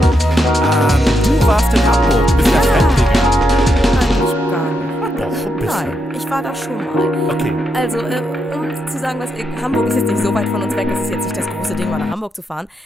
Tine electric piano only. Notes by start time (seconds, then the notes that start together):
0.02 B3 D#4 F#4 A#4
0.45 B3 D#4 F#4 A#4
1.40 C#4 F4 G#4 A#4
1.83 C#4 F4 G#4
1.87 A#4
2.79 C#4 F4 G#4 A#4
3.22 C#4 F4 G#4 A#4
4.17 D#3 C#4 F4 F#4 A#4
6.94 D#3 C#4 F4 F#4 A#4
9.72 G#2 B3 D#4 F#4 A#4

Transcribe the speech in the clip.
Ähm, du warst in Hamburg. Du bist ja, fremd gegangen. Nein, bin ich gar nicht. Ah, doch, ein bisschen. Nein, ich war da schon mal. Okay. Also, äh, um zu sagen, was äh, Hamburg ist jetzt nicht so weit von uns weg, das ist jetzt nicht das große Ding, mal nach Hamburg zu fahren.